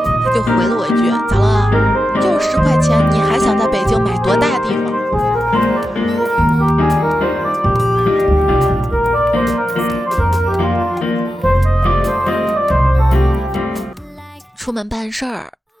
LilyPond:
<<
  \new Staff \with { instrumentName = "Accordion" } { \time 3/4 \key ees \major \tempo 4 = 142 ees''8 c''8 bes'8 g'8 g'8 bes'8 | g'8 aes'8 bes'8 c''8 d''8 ees''8 | c''8 d''8 g'4. c''8 | g'8 aes'16. c''32 bes'8 c''8 r8 c''8 |
aes'8 bes'8 c''8 d''8 r8 bes'8~ | bes'8 g'8 aes'8 bes'8 c''8 d''8 | g'2~ g'8 r8 | \key bes \major bes'8 d''8 c''8 bes'8 \tuplet 3/2 { d''4 c''8 } |
\tuplet 3/2 { bes'4 g'8 } f'4 r4 | c''8 ees''8 d''8 c''8 \tuplet 3/2 { ees''4 d''8 } | \tuplet 3/2 { c''4 a'8 } g'4 r4 | }
  \new Staff \with { instrumentName = "Hollow-body jazz guitar" } { \time 3/4 \key ees \major r4 <bes d' ees' g'>8 r8 <bes d' ees' g'>8 r8 | r4 <aes c' ees' g'>8 r8 <aes c' ees' g'>8 r8 | r4 <aes c' ees' g'>8 r8 <aes c' ees' g'>8 r8 | r4 <g bes ees' g'>8 r8 <g bes ees' g'>8 r8 |
r4 <aes bes d' f'>8 r8 <aes bes d' f'>8 r8 | r4 <g d' ees' f'>8 r8 <g d' ees' f'>8 r8 | r4 <g d' ees' f'>8 r8 <g d' ees' f'>8 r8 | \key bes \major r4 <f bes d' f'>8 r8 <f bes d' f'>8 r8 |
r4 <f bes d' f'>8 r8 <f bes d' f'>8 r8 | r4 <g a c' f'>8 r8 <g a c' f'>8 r8 | r4 <g a c' f'>8 r8 <g a c' f'>8 r8 | }
  \new Staff \with { instrumentName = "Upright bass" } { \clef bass \time 3/4 \key ees \major bes,,2 r4 | aes,,2 r4 | ees,2 r4 | bes,,2 r4 |
bes,,2 r4 | ees,2 r4 | bes,,4. d,8 c,8 bes,,8 | \key bes \major bes,,2 r4 |
f,2 r4 | f,,2 r4 | c,2 r4 | }
>>